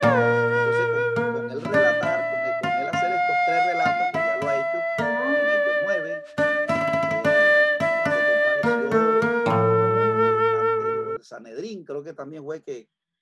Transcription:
Already playing: koto D4 E4
0.03 koto A#2 A#3, shakuhachi A#4
1.16 koto A#3
1.65 koto E4
1.73 koto D4, shakuhachi D5
2.03 koto E4, shakuhachi E5
2.63 koto F4, shakuhachi F5
2.93 koto F4, shakuhachi F5
3.85 koto F4
4.14 koto E4, shakuhachi E5
4.42 koto E4, shakuhachi E5
4.98 koto A#3, shakuhachi D5
5.34 koto D4
6.38 koto D4, shakuhachi D5
6.68 koto E4, shakuhachi E5
6.75 koto E4
6.81 koto E4
6.87 koto E4
6.93 koto E4
7.03 koto E4
7.11 koto E4
7.24 koto D4, shakuhachi D5
7.80 koto E4, shakuhachi E5
8.05 koto D4
8.10 shakuhachi D5
8.63 koto A#3, shakuhachi A#4
8.91 koto A3, shakuhachi A4
9.20 koto A#3, shakuhachi A#4
9.46 koto A2, shakuhachi A4
9.50 koto F3
9.80 koto F#3
9.92 koto G3
10.14 koto A3

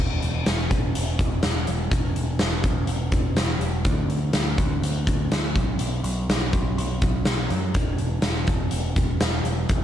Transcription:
Already playing: picked electric bass E1
0.22 picked electric bass E1, closed hi-hat
0.46 picked electric bass E1, snare, closed hi-hat
0.71 picked electric bass E1, kick, closed hi-hat
0.95 picked electric bass E1, closed hi-hat
1.19 kick, closed hi-hat
1.43 picked electric bass E1, snare, closed hi-hat
1.67 picked electric bass E1, closed hi-hat
1.91 picked electric bass E1, kick, closed hi-hat
2.16 picked electric bass E1, closed hi-hat
2.39 picked electric bass E1, snare, closed hi-hat
2.64 picked electric bass E1, kick, closed hi-hat
2.87 picked electric bass E1, closed hi-hat
3.12 kick, closed hi-hat
3.37 picked electric bass E1, snare, closed hi-hat
3.59 picked electric bass E1, closed hi-hat
3.85 picked electric bass D2, kick, closed hi-hat
4.08 picked electric bass D2, closed hi-hat
4.33 picked electric bass D2, snare, closed hi-hat
4.58 picked electric bass D2, kick, closed hi-hat
4.81 picked electric bass D2, closed hi-hat
5.07 kick, closed hi-hat
5.32 picked electric bass D2, snare, closed hi-hat
5.55 picked electric bass B1, kick, closed hi-hat
5.79 picked electric bass B1, closed hi-hat
6.03 picked electric bass B1, closed hi-hat
6.29 picked electric bass B1, snare, closed hi-hat
6.53 picked electric bass B1, kick, closed hi-hat
6.77 picked electric bass B1, closed hi-hat
7.02 kick, closed hi-hat
7.25 picked electric bass B1, snare, closed hi-hat
7.50 picked electric bass F#2, closed hi-hat
7.74 picked electric bass E1, kick, closed hi-hat
7.98 picked electric bass E1, closed hi-hat
8.21 picked electric bass E1, snare, closed hi-hat
8.47 picked electric bass E1, kick, closed hi-hat
8.71 picked electric bass E1, closed hi-hat
8.96 kick, closed hi-hat
9.20 picked electric bass E1, snare, closed hi-hat
9.44 picked electric bass E1, closed hi-hat
9.69 picked electric bass E1, kick, closed hi-hat

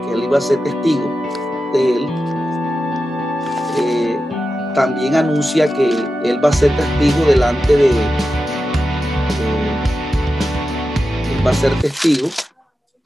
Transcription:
Already playing: clean electric guitar F#3 B3 D4 A4, brass ensemble F#4 B4 D5 B5
0.14 clean electric guitar B3
0.42 clean electric guitar D4
0.69 clean electric guitar B3
0.97 clean electric guitar D4
1.24 clean electric guitar A4
1.52 clean electric guitar D4
1.80 clean electric guitar B3
2.07 clean electric guitar E3, brass ensemble G4 B4 C#5 A5
2.36 clean electric guitar B3
2.64 clean electric guitar C#4
2.92 clean electric guitar B3
3.20 clean electric guitar C#4
3.47 clean electric guitar G4
3.75 clean electric guitar C#4
4.03 clean electric guitar B3
4.30 clean electric guitar G3, brass ensemble D5 E5 F#5
4.59 clean electric guitar B3
4.87 clean electric guitar D4
5.14 clean electric guitar B3
5.42 clean electric guitar D4
5.70 clean electric guitar F#4
5.98 clean electric guitar D4
6.26 clean electric guitar B3
6.53 fingered electric bass D2, overdriven electric guitar D3 F#3 A3 F#4 B4, clean electric guitar F#3, brass ensemble B4 A5, kick, floor tom, tambourine
6.81 clean electric guitar B3, tambourine
6.94 fingered electric bass C#2
7.07 fingered electric bass D2, overdriven electric guitar F#3 A3 F#4, clean electric guitar D4, snare, tambourine
7.12 overdriven electric guitar B4
7.37 clean electric guitar B3, kick
7.62 overdriven electric guitar D3 F#3 A3, clean electric guitar D4, kick, floor tom, tambourine
7.67 overdriven electric guitar F#4 B4
7.91 fingered electric bass D2, clean electric guitar A4, tambourine
8.06 floor tom
8.19 clean electric guitar D4, snare, tambourine
8.33 floor tom
8.47 clean electric guitar B3, tambourine
8.73 fingered electric bass D2, overdriven electric guitar D3 F#3 A3, clean electric guitar F#3, floor tom, tambourine
8.78 overdriven electric guitar F#4 B4
9.02 clean electric guitar B3, tambourine
9.16 fingered electric bass C#2
9.30 fingered electric bass D2, clean electric guitar D4, snare, tambourine
9.58 clean electric guitar B3
9.84 overdriven electric guitar D3 F#3 A3, clean electric guitar D4, kick, floor tom, tambourine
9.89 overdriven electric guitar F#4 B4
10.13 fingered electric bass D2, clean electric guitar A4, kick, tambourine
10.27 floor tom
10.40 clean electric guitar D4, snare, tambourine
10.55 floor tom
10.68 clean electric guitar B3, tambourine
10.96 fingered electric bass A1, overdriven electric guitar A2 E3 G3 A3 C#4 B4, clean electric guitar E3, brass ensemble G4 C#5, kick, floor tom, tambourine
11.24 clean electric guitar B3, tambourine
11.38 fingered electric bass G1, floor tom
11.51 fingered electric bass A1, overdriven electric guitar G3 A3 C#4, clean electric guitar C#4, snare, tambourine
11.55 overdriven electric guitar B4

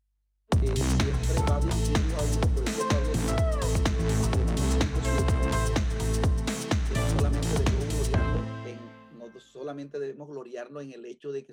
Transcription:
0.52 wobble bass A1, string section C3 E3 A3, kick, closed hi-hat, shaker
0.66 shaker
0.76 wobble bass C2, open hi-hat, ride
0.89 closed hi-hat, shaker
1.00 kick, snare, closed hi-hat, shaker
1.13 fm bass B1, shaker
1.23 open hi-hat, ride
1.37 wobble bass C2, digital synth lead A4, kick, closed hi-hat, shaker
1.47 digital synth lead A4, kick, closed hi-hat, shaker
1.61 shaker
1.71 fm bass A1, open hi-hat, ride
1.85 closed hi-hat, shaker
1.95 kick, snare, closed hi-hat, shaker
2.09 shaker
2.19 fm bass A1, open hi-hat, ride
2.32 closed hi-hat, shaker
2.43 kick, closed hi-hat, shaker
2.57 shaker
2.66 snare, open hi-hat, ride
2.80 digital synth lead C5, closed hi-hat, shaker
2.90 digital synth lead C5, kick, snare, closed hi-hat, shaker
3.04 shaker
3.14 wobble bass A1, open hi-hat, ride
3.28 digital synth lead E5, closed hi-hat, shaker
3.38 kick, closed hi-hat, shaker
3.52 shaker
3.62 fm bass A1, open hi-hat, ride
3.75 kick, closed hi-hat, shaker
3.85 kick, snare, closed hi-hat, shaker
3.99 wobble bass A1, shaker
4.09 open hi-hat, ride
4.23 fm bass A1, closed hi-hat, shaker
4.33 wobble bass A1, kick, closed hi-hat, shaker
4.47 shaker
4.57 wobble bass C2, open hi-hat, ride
4.71 closed hi-hat, shaker
4.81 kick, snare, closed hi-hat, shaker
4.94 fm bass B1, shaker
5.05 horn section A3 C4 E4 C5, open hi-hat, ride
5.18 wobble bass C2, kick, closed hi-hat, shaker
5.28 kick, closed hi-hat, shaker
5.43 shaker
5.52 fm bass A1, horn section A3 C4 E4 C5, open hi-hat, ride
5.66 closed hi-hat, shaker
5.76 kick, snare, closed hi-hat, shaker
5.90 shaker
6.00 fm bass A1, open hi-hat, ride
6.13 closed hi-hat, shaker
6.24 kick, closed hi-hat, shaker
6.38 shaker
6.47 snare, open hi-hat, ride
6.61 closed hi-hat, shaker
6.71 kick, snare, closed hi-hat, shaker
6.85 shaker
6.95 wobble bass A1, horn section A3 C4 E4 D5, open hi-hat, ride
7.09 closed hi-hat, shaker
7.19 wobble bass A1, kick, closed hi-hat, shaker
7.33 shaker
7.43 open hi-hat, ride
7.56 fm bass A1, kick, shaker
7.66 fm bass A1, kick, snare, closed hi-hat, shaker
7.81 shaker
7.90 open hi-hat, ride
8.04 closed hi-hat, shaker
8.14 wobble bass A1, string section A2 E3 C4, horn section A3 C4 E4 C5, kick, floor tom

